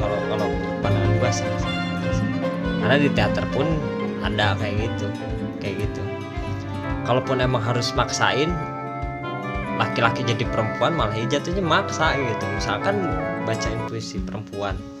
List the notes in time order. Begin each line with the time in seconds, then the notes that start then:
Already playing: F2 G#3
0.03 F4 G#4 C5 G#5
0.24 G#4 A#4
0.43 F4 G#4 C5 G#5
0.64 C4 C5
0.84 G#1 G#2 F4 D5
1.03 F3 C5
1.24 D4 F4 C5 D5 C6
1.42 F4 C5
1.63 C4 F4 C5 F5 C6
1.84 C4
2.02 A1 A2 C4 C5
2.24 F3
2.32 D5
2.42 A3 F4 C5 C6
2.63 F4 B4
2.82 F4 A4 C5 C6
3.01 C4 B4
3.21 G#1 G#2 C4 C5
3.42 F#3
3.51 D5
3.61 G#3 F#4 C5 C6
3.81 F#4 A#4
4.01 F#4 G#4 C5 C6
4.20 C4 C5
4.40 G1 G2 B3 D5
4.61 G3 C5
4.80 D4 G4 B4 G5
5.00 B3 B4
5.20 A1 A2 C4 E4 A4 C5 G5
5.41 C4 E4
5.54 A4
5.61 G1 G2 E4 G4
5.82 G3
6.01 E4 G5
6.23 G4
6.33 F4
6.42 G1 G2 E4 G5
6.63 B3 D4
6.83 C3 G3 C4 E4 G5
7.04 C4 C5
7.24 E4 G4 A4 C5
7.43 G4
7.63 G4 A4 C5 E5
7.83 G4
8.02 C3 F3 D4 A4 F5
8.23 A3
8.42 D4 F4 G5
8.62 F4
8.83 F4 A4 F5
9.03 F4
9.23 B2 G3 F4
9.43 G3 D5
9.62 D4 G4 B4 E5
9.82 G4 A4
10.02 D4 G4 B4 D5
10.23 G4
10.43 C3 E4 A4 E5
10.63 G3
10.80 E4 D5
11.02 G4
11.21 E4 C5
11.41 G4
11.61 G2 E4 G4 B4
11.81 B3 E5
12.00 G3 E4 C#5 E5
12.19 G4 B4
12.40 G3 E4 B4 C#5 G5
12.60 G4 B4
12.80 A2 C#4 A4 F#5
13.00 C#4 E5
13.20 E3 C#4 E4 C#5 E5
13.40 C#4 B4
13.58 E3 C#4 C#5
13.79 E4 B4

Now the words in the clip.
Kalau kalau menurut pandangan gua sah sah aja sih. Karena di teater pun ada kayak gitu kayak gitu. Kalaupun emang harus maksain laki-laki jadi perempuan malah ya jatuhnya maksa gitu. Misalkan bacain puisi perempuan